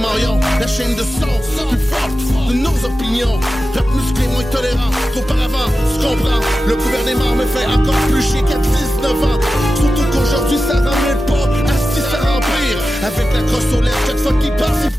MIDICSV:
0, 0, Header, 1, 7, 480
1, 0, Start_track
1, 0, Tempo, 537634
1, 118, Time_signature, 7, 3, 24, 8
1, 9717, Tempo, 542495
1, 13256, End_track
2, 0, Start_track
2, 0, Title_t, "Crotales"
2, 0, Program_c, 0, 9
2, 5617, Note_on_c, 0, 91, 61
2, 6305, Note_off_c, 0, 91, 0
2, 10924, Note_on_c, 0, 94, 63
2, 10966, Note_on_c, 0, 98, 46
2, 11486, Note_on_c, 0, 92, 48
2, 11618, Note_off_c, 0, 94, 0
2, 11639, Note_off_c, 0, 98, 0
2, 12079, Note_off_c, 0, 92, 0
2, 13256, End_track
3, 0, Start_track
3, 0, Title_t, "Flugelhorn"
3, 0, Program_c, 1, 56
3, 0, Note_on_c, 1, 72, 74
3, 142, Note_on_c, 1, 75, 81
3, 156, Note_off_c, 1, 72, 0
3, 1085, Note_off_c, 1, 75, 0
3, 1796, Note_on_c, 1, 67, 72
3, 2285, Note_on_c, 1, 68, 73
3, 2299, Note_off_c, 1, 67, 0
3, 2523, Note_on_c, 1, 67, 82
3, 2536, Note_off_c, 1, 68, 0
3, 2751, Note_on_c, 1, 65, 70
3, 2764, Note_off_c, 1, 67, 0
3, 2997, Note_on_c, 1, 67, 75
3, 3011, Note_off_c, 1, 65, 0
3, 3349, Note_off_c, 1, 67, 0
3, 3360, Note_on_c, 1, 70, 75
3, 3410, Note_off_c, 1, 70, 0
3, 3480, Note_on_c, 1, 68, 80
3, 4403, Note_off_c, 1, 68, 0
3, 4412, Note_on_c, 1, 70, 74
3, 4526, Note_off_c, 1, 70, 0
3, 4648, Note_on_c, 1, 72, 80
3, 5139, Note_on_c, 1, 70, 83
3, 5153, Note_off_c, 1, 72, 0
3, 5615, Note_off_c, 1, 70, 0
3, 5620, Note_on_c, 1, 70, 90
3, 6342, Note_on_c, 1, 67, 79
3, 6355, Note_off_c, 1, 70, 0
3, 6808, Note_off_c, 1, 67, 0
3, 6813, Note_on_c, 1, 67, 82
3, 7528, Note_on_c, 1, 65, 86
3, 7541, Note_off_c, 1, 67, 0
3, 7777, Note_on_c, 1, 72, 79
3, 7791, Note_off_c, 1, 65, 0
3, 8017, Note_on_c, 1, 70, 85
3, 8031, Note_off_c, 1, 72, 0
3, 8496, Note_on_c, 1, 72, 88
3, 8509, Note_off_c, 1, 70, 0
3, 8984, Note_on_c, 1, 70, 88
3, 8998, Note_off_c, 1, 72, 0
3, 9466, Note_off_c, 1, 70, 0
3, 9714, Note_on_c, 1, 74, 88
3, 10159, Note_off_c, 1, 74, 0
3, 10195, Note_on_c, 1, 74, 90
3, 10913, Note_on_c, 1, 77, 99
3, 10926, Note_off_c, 1, 74, 0
3, 11168, Note_on_c, 1, 72, 82
3, 11181, Note_off_c, 1, 77, 0
3, 11397, Note_on_c, 1, 74, 88
3, 11411, Note_off_c, 1, 72, 0
3, 11879, Note_on_c, 1, 72, 83
3, 11892, Note_off_c, 1, 74, 0
3, 12353, Note_off_c, 1, 72, 0
3, 12359, Note_on_c, 1, 72, 82
3, 12835, Note_on_c, 1, 75, 79
3, 12848, Note_off_c, 1, 72, 0
3, 13072, Note_on_c, 1, 77, 83
3, 13085, Note_off_c, 1, 75, 0
3, 13256, Note_off_c, 1, 77, 0
3, 13256, End_track
4, 0, Start_track
4, 0, Title_t, "French horn"
4, 0, Program_c, 2, 60
4, 5171, Note_on_c, 2, 67, 104
4, 8528, Note_on_c, 2, 65, 97
4, 8541, Note_off_c, 2, 67, 0
4, 11637, Note_off_c, 2, 65, 0
4, 11871, Note_on_c, 2, 63, 88
4, 13256, Note_off_c, 2, 63, 0
4, 13256, End_track
5, 0, Start_track
5, 0, Title_t, "Vibraphone"
5, 0, Program_c, 3, 11
5, 0, Note_on_c, 3, 68, 57
5, 90, Note_off_c, 3, 68, 0
5, 121, Note_on_c, 3, 60, 76
5, 549, Note_off_c, 3, 60, 0
5, 595, Note_on_c, 3, 68, 61
5, 809, Note_off_c, 3, 68, 0
5, 837, Note_on_c, 3, 60, 67
5, 1049, Note_off_c, 3, 60, 0
5, 1077, Note_on_c, 3, 68, 67
5, 1288, Note_off_c, 3, 68, 0
5, 1314, Note_on_c, 3, 63, 62
5, 1526, Note_off_c, 3, 63, 0
5, 1549, Note_on_c, 3, 68, 61
5, 1762, Note_off_c, 3, 68, 0
5, 1785, Note_on_c, 3, 60, 79
5, 2213, Note_off_c, 3, 60, 0
5, 2257, Note_on_c, 3, 67, 63
5, 2473, Note_off_c, 3, 67, 0
5, 2494, Note_on_c, 3, 60, 66
5, 2712, Note_off_c, 3, 60, 0
5, 2734, Note_on_c, 3, 67, 66
5, 2951, Note_off_c, 3, 67, 0
5, 2977, Note_on_c, 3, 60, 69
5, 3194, Note_off_c, 3, 60, 0
5, 3220, Note_on_c, 3, 67, 64
5, 3435, Note_off_c, 3, 67, 0
5, 3457, Note_on_c, 3, 60, 74
5, 3891, Note_off_c, 3, 60, 0
5, 3942, Note_on_c, 3, 68, 60
5, 4160, Note_off_c, 3, 68, 0
5, 4178, Note_on_c, 3, 60, 70
5, 4400, Note_off_c, 3, 60, 0
5, 4427, Note_on_c, 3, 68, 58
5, 4647, Note_off_c, 3, 68, 0
5, 4675, Note_on_c, 3, 63, 61
5, 4894, Note_off_c, 3, 63, 0
5, 4914, Note_on_c, 3, 68, 57
5, 5135, Note_off_c, 3, 68, 0
5, 5160, Note_on_c, 3, 63, 80
5, 5598, Note_off_c, 3, 63, 0
5, 5645, Note_on_c, 3, 67, 63
5, 5863, Note_off_c, 3, 67, 0
5, 5887, Note_on_c, 3, 63, 68
5, 6103, Note_off_c, 3, 63, 0
5, 6129, Note_on_c, 3, 67, 66
5, 6344, Note_off_c, 3, 67, 0
5, 6374, Note_on_c, 3, 63, 76
5, 6586, Note_off_c, 3, 63, 0
5, 6604, Note_on_c, 3, 68, 64
5, 6820, Note_off_c, 3, 68, 0
5, 6840, Note_on_c, 3, 63, 85
5, 7271, Note_off_c, 3, 63, 0
5, 7325, Note_on_c, 3, 67, 67
5, 7539, Note_off_c, 3, 67, 0
5, 7563, Note_on_c, 3, 63, 68
5, 7777, Note_off_c, 3, 63, 0
5, 7802, Note_on_c, 3, 67, 77
5, 8016, Note_off_c, 3, 67, 0
5, 8042, Note_on_c, 3, 63, 75
5, 8255, Note_off_c, 3, 63, 0
5, 8273, Note_on_c, 3, 68, 71
5, 8489, Note_off_c, 3, 68, 0
5, 8515, Note_on_c, 3, 62, 90
5, 8944, Note_off_c, 3, 62, 0
5, 8988, Note_on_c, 3, 65, 68
5, 9205, Note_off_c, 3, 65, 0
5, 9225, Note_on_c, 3, 62, 81
5, 9444, Note_off_c, 3, 62, 0
5, 9465, Note_on_c, 3, 65, 72
5, 9684, Note_off_c, 3, 65, 0
5, 9704, Note_on_c, 3, 62, 75
5, 9923, Note_off_c, 3, 62, 0
5, 9945, Note_on_c, 3, 67, 68
5, 10163, Note_off_c, 3, 67, 0
5, 10185, Note_on_c, 3, 62, 85
5, 10617, Note_off_c, 3, 62, 0
5, 10665, Note_on_c, 3, 65, 60
5, 10882, Note_off_c, 3, 65, 0
5, 10907, Note_on_c, 3, 62, 70
5, 11123, Note_off_c, 3, 62, 0
5, 11150, Note_on_c, 3, 65, 62
5, 11365, Note_off_c, 3, 65, 0
5, 11382, Note_on_c, 3, 62, 62
5, 11602, Note_off_c, 3, 62, 0
5, 11622, Note_on_c, 3, 67, 65
5, 11843, Note_off_c, 3, 67, 0
5, 11861, Note_on_c, 3, 63, 78
5, 12300, Note_off_c, 3, 63, 0
5, 12346, Note_on_c, 3, 68, 66
5, 12566, Note_off_c, 3, 68, 0
5, 12587, Note_on_c, 3, 63, 72
5, 12807, Note_off_c, 3, 63, 0
5, 12821, Note_on_c, 3, 68, 69
5, 13043, Note_off_c, 3, 68, 0
5, 13062, Note_on_c, 3, 63, 75
5, 13256, Note_off_c, 3, 63, 0
5, 13256, End_track
6, 0, Start_track
6, 0, Title_t, "String section"
6, 0, Program_c, 4, 48
6, 5162, Note_on_c, 4, 67, 68
6, 5163, Note_on_c, 4, 65, 60
6, 5166, Note_on_c, 4, 56, 66
6, 5167, Note_on_c, 4, 63, 59
6, 8483, Note_off_c, 4, 65, 0
6, 8483, Note_off_c, 4, 67, 0
6, 8485, Note_off_c, 4, 56, 0
6, 8486, Note_off_c, 4, 63, 0
6, 8498, Note_on_c, 4, 62, 78
6, 8499, Note_on_c, 4, 56, 74
6, 8505, Note_on_c, 4, 58, 69
6, 11830, Note_off_c, 4, 62, 0
6, 11831, Note_off_c, 4, 56, 0
6, 11834, Note_off_c, 4, 58, 0
6, 11861, Note_on_c, 4, 56, 68
6, 11865, Note_on_c, 4, 65, 75
6, 11870, Note_on_c, 4, 60, 57
6, 13256, Note_off_c, 4, 56, 0
6, 13256, Note_off_c, 4, 60, 0
6, 13256, Note_off_c, 4, 65, 0
6, 13256, End_track
7, 0, Start_track
7, 0, Title_t, "Upright bass"
7, 0, Program_c, 5, 32
7, 119, Note_on_c, 5, 32, 67
7, 1754, Note_off_c, 5, 32, 0
7, 1792, Note_on_c, 5, 32, 61
7, 3429, Note_off_c, 5, 32, 0
7, 3454, Note_on_c, 5, 32, 71
7, 5126, Note_off_c, 5, 32, 0
7, 5164, Note_on_c, 5, 32, 68
7, 6813, Note_off_c, 5, 32, 0
7, 6840, Note_on_c, 5, 32, 75
7, 8480, Note_off_c, 5, 32, 0
7, 8514, Note_on_c, 5, 32, 77
7, 10157, Note_off_c, 5, 32, 0
7, 10191, Note_on_c, 5, 32, 76
7, 11839, Note_off_c, 5, 32, 0
7, 11865, Note_on_c, 5, 32, 70
7, 13256, Note_off_c, 5, 32, 0
7, 13256, End_track
0, 0, End_of_file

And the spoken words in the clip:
maillon. La chaîne de son plus forte de nos opinions. Rap musclé, moins tolérant qu'auparavant. Tu comprends, le gouvernement me fait encore plus chier qu'à 19 ans. Surtout qu'aujourd'hui, ça ramène pas assis ça remplir. Avec la crosse lèvres, chaque fois qu'il passe, c'est